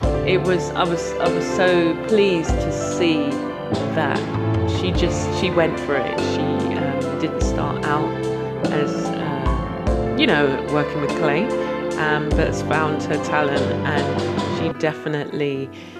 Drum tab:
CC |------------|------------|x-----------|------------|
HH |x-x-x-x-x-x-|x-x-x-------|--x-x-x-x-x-|x-x-x-x-x-x-|
SD |------r-----|--r---o-o---|------r-----|------r-----|
T2 |------------|---------o--|------------|------------|
FT |------------|----------oo|------------|------------|
BD |o-----------|o-----------|o-----------|o---------o-|

CC |------------|------------|
HH |x-x-x-x-x-x-|x-x-x-------|
SD |------r-----|------o-ooo-|
T2 |------------|------------|
FT |------------|------------|
BD |o-----------|o-----------|